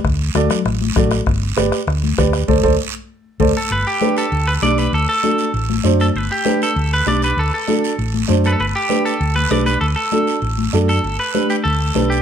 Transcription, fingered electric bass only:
\new Staff \with { instrumentName = "Fingered electric bass" } { \clef bass \time 4/4 \key g \major \tempo 4 = 196 d,4 d,8 r8 a,,4 a,,4 | g,,4 g,,8 r8 d,4 d,4 | d,8 d,8 r2 d,8 r8 | g,,8 r4. d,4 b,,4 |
d,8 r4. a,,4 fis,4 | g,,8 r4. d,4 b,,4 | d,8 r4. a,,4 fis,4 | g,,8 r4. d,4 b,,4 |
d,8 r4. a,,4 fis,4 | g,,8 r4. d,4 b,,4 | }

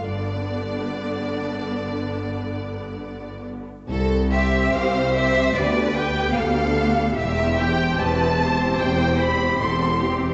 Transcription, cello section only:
\new Staff \with { instrumentName = "Cello section" } { \clef bass \time 4/4 \key c \major \tempo 4 = 73 g,2.~ g,8. r16 | c,4 c,4 d,4 d,4 | e,4 e,4 e,4 e,4 | }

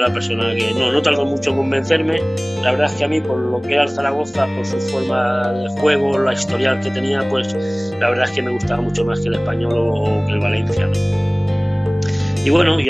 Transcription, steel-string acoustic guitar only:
\new Staff \with { instrumentName = "Steel-string acoustic guitar" } { \time 6/8 \key f \mixolydian \tempo 4. = 56 << { <c' f'>8 g'16 a'16 c'4 a'8 f'8 | d'16 f'16 a'8 c'4 f'8 f'8 | <g d' bes'>8 c'16 d'16 r4 bes'8 bes'8 | <g ees' g'>8 g'8 ees'4 g'8 g'8 |
f'4 c'4 a'8 f'8 | d'16 f'16 a'8 c'4 d'16 f'16 f'8 | } \\ { g,4 a4 g,4 | g,4 a4 g,4 | g,4 g4 d4 | g,4 g4 g,4 |
g,4 a4 g,4 | g,4 a4 g,4 | } >> }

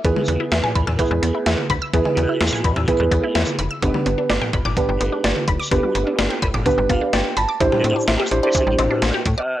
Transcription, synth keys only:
\new Staff \with { instrumentName = "Synth keys" } { \time 4/4 \key g \mixolydian \tempo 4 = 127 << { r1 | r1 | r1 | r2 r8 f''8 g''8 a''8 |
\key c \major r1 | } \\ { <b e' gis' b'>4~ <b e' gis' b'>16 r8. <b e' gis' b'>4~ <b e' gis' b'>16 r8. | <b e' gis' b'>4~ <b e' gis' b'>16 r8. <b e' gis' b'>4~ <b e' gis' b'>16 r8. | <b d' g' b'>4~ <b d' g' b'>16 r8. <b d' g' b'>4~ <b d' g' b'>16 r8. | <b d' g' b'>4~ <b d' g' b'>16 r8. <b d' g' b'>4~ <b d' g' b'>16 r8. |
<d' e' g' c''>4 r8 <d' e' g' c''>16 <d' e' g' c''>4~ <d' e' g' c''>16 r4 | } >> }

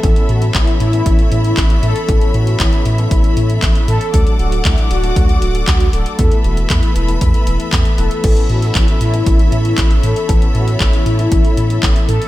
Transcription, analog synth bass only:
\new Staff \with { instrumentName = "Analog synth bass" } { \clef bass \time 4/4 \key a \major \tempo 4 = 117 a,,8 a,8 a,,8 a,8 a,,8 a,8 a,,8 a,8 | a,,8 a,8 a,,8 a,8 a,,8 a,8 a,,8 a,8 | d,8 d,,8 d,8 d,,8 d,8 d,,8 d,8 d,,8 | e,8 e,,8 e,8 e,,8 e,8 e,,8 e,8 e,,8 |
a,,8 a,8 a,,8 a,8 a,,8 a,8 a,,8 a,8 | a,,8 a,8 a,,8 a,8 a,,8 a,8 a,,8 a,8 | }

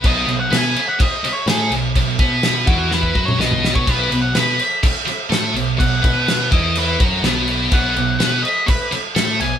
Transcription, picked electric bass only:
\new Staff \with { instrumentName = "Picked electric bass" } { \clef bass \time 4/4 \key b \mixolydian \tempo 4 = 125 b,,8 b,,8 b,8 r4. a,8 b,,8 | b,,8 b,4 e,4 fis,8 b,,4 | b,,8 b,,8 b,8 r4. a,8 b,,8 | b,,8 b,4 e,4 fis,8 b,,4 |
b,,8 b,,8 b,8 r4. a,8 b,,8 | }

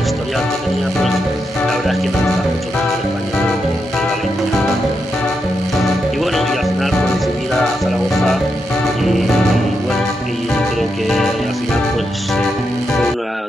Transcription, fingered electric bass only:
\new Staff \with { instrumentName = "Fingered electric bass" } { \clef bass \time 4/4 \key g \major \tempo 4 = 201 d,8 r4. fis,4 fis,4 | d,8 r4. fis,4 fis,4 | e,8 r4. g,4 g,4 | e,8 r4. g,4 g,4 |
d,8 r4. fis,4 fis,4 | d,8 r4. fis,4 fis,4 | d,8 r4. fis,4 fis,4 | d,8 r4. fis,4 fis,4 |
g,2 b,4 d,4 | g,2 b,4 d,4 | g,2 b,4 d,4 | }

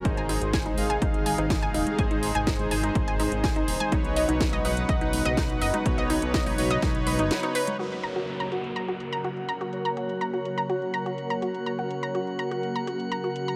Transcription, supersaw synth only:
\new Staff \with { instrumentName = "Supersaw synth" } { \time 4/4 \key fis \major \tempo 4 = 124 <dis' gis' bis'>4. <dis' gis' eis''>2~ <dis' gis' eis''>8 | <dis' gis' bis'>4. <dis' gis' bis'>2~ <dis' gis' bis'>8 | <dis' b' cis''>4. <dis' b' fis''>2~ <dis' b' fis''>8 | <dis' b' cis''>4. <dis' b' cis''>2~ <dis' b' cis''>8 |
<fis' ais' cis''>4. <fis' ais' fis''>2~ <fis' ais' fis''>8 | <fis' ais' cis''>4. <fis' ais' cis''>2~ <fis' ais' cis''>8 | <fis' ais' cis''>4. <fis' ais' fis''>2~ <fis' ais' fis''>8 | }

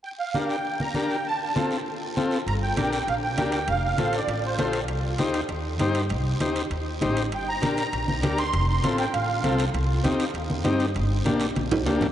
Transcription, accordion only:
\new Staff \with { instrumentName = "Accordion" } { \time 4/4 \key g \minor \tempo 4 = 198 g''8 f''4 g''4 bes''4 g''8 | a''8 a''4 r2 r8 | bes''8 g''4 g''8 f''8 g''4 g''8 | f''8 f''4 d''4 c''4 r8 |
r1 | r1 | g''8 bes''4 bes''4 bes''4 c'''8~ | c'''8 c'''4 g''8 f''4. r8 |
r1 | r1 | }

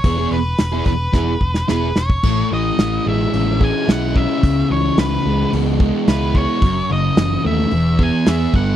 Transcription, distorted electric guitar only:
\new Staff \with { instrumentName = "Distorted electric guitar" } { \time 4/4 \key a \lydian \tempo 4 = 109 <e b e' gis'>16 <e b e' gis'>16 r8. <e b e' gis'>16 r8 <e b e' gis'>16 r8. <e b e' gis'>16 r8. | a,8 e8 e8 gis8 cis'8 gis8 e'8 cis'8 | cis8 e8 e8 gis8 b8 gis8 e'8 b8 | fis,8 cis8 e8 a8 e,8 b8 gis'8 g8 | }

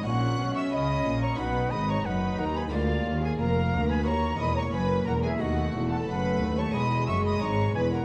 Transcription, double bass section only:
\new Staff \with { instrumentName = "Double bass section" } { \clef bass \time 4/4 \key b \major \tempo 4 = 90 ais,,8 b,,8 cis,8 ais,,8 b,,8 gis,,8 fis,,8 dis,8 | d,8 dis,8 eis,,8 d,8 dis,8 e,,8 fis,,8 e,,8 | dis,8 e,,8 fis,,8 dis,8 e,,8 fis,,8 gis,,8 e,,8 | }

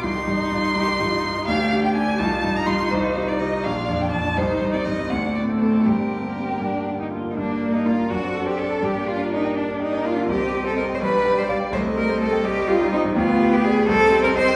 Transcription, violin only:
\new Staff \with { instrumentName = "Violin" } { \time 6/8 \key g \minor \tempo 4. = 83 c'''2. | f''8. g''16 aes''8 a''8. bes''16 c'''8 | c''8. d''16 ees''8 f''8. g''16 a''8 | c''8. d''16 ees''8 fis''8 d''8 a'8 |
g'2~ g'8 r8 | d'8. ees'16 f'8 fis'8. g'16 a'8 | g'8 f'8 ees'8 d'8 ees'8 f'8 | ees''4. d''4. |
ees''4. ees''4. | g''4. ees''4. | }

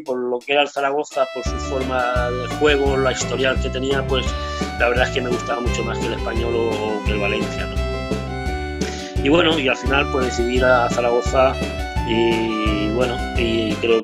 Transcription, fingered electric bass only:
\new Staff \with { instrumentName = "Fingered electric bass" } { \clef bass \time 4/4 \key d \mixolydian \tempo 4 = 172 r1 | d,2 a,,2 | c,4 a,,4 b,,4 c,4 | d,2 a,,2 |
c,2 g,,2 | c,4 a,,4 b,,4 c,4 | d,2 a,,2 | d,2 a,,2 |
d,2 a,,2 | c,2 g,,2 | }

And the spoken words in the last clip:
por lo que era el Zaragoza, por su forma de juego, la historial que tenía, pues la verdad es que me gustaba mucho más que el español o, que el Valencia, ¿no? Y bueno, y al final pues decidí ir a Zaragoza y bueno, y creo